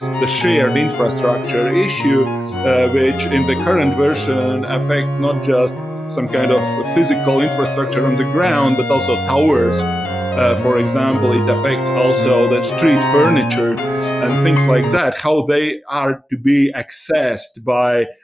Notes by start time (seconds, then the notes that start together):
Already playing: C3 G#3 F#4 G#4
0.14 A#5
0.40 A#2 G#4 G#5
0.66 F#5
0.93 C3 F5
1.20 D#5
1.42 G#3 F4 G#4
1.46 C#3 F5
1.73 C6
1.99 A#2 F4 A#5
2.26 G#5
2.52 F#2 A#4 F#5
2.80 F5
3.01 G#3 C#4 G#4
3.06 F2 G#4 F5
3.33 A#5
3.55 A#3 D#4 F#4
3.59 F#2 A#4 G#5
3.86 F#5
4.08 G#3 C4 F#4 G#4
4.13 G#2 F5
4.40 D#5
4.62 G#3 C#4 F4
4.67 C#3 F4 C#5
5.22 C3
5.77 D#3
6.27 A#3 C#4 F4 F5
6.31 A#2 C#5
6.58 A#5
6.84 C#3 D#5 G#5
7.11 F#5
7.38 C3 C#5 F5
7.65 D#5
7.87 A#3 F4
7.91 C#3 C#5
8.44 A#2 C5 F5
8.70 A#4
8.98 F#2
9.47 G#3 F4 G#4
9.52 F2 C5
9.79 F#5
10.04 F#2 C5 F5
10.32 D#5
10.57 A#2 A#4 C#5
10.85 C5
11.07 G#3 F4 G#4 A#4
11.12 G#2
11.37 F4
11.65 C3 C5
12.18 A#2
12.66 G#3 F#4 G#4
12.70 C3 C5 D#5
12.97 A#5
13.24 A#2 G#5
13.51 F#5
13.77 C3 G#4 F5
14.03 D#5
14.25 G#3 F4 G#4
14.30 C#3 G#4 F5
14.56 C6
14.83 A#2 A#5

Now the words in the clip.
the shared infrastructure issue, uh, which in the current version affect not just some kind of physical infrastructure on the ground, but also towers uh, for example, it affects also the street furniture and things like that, how they are to be accessed by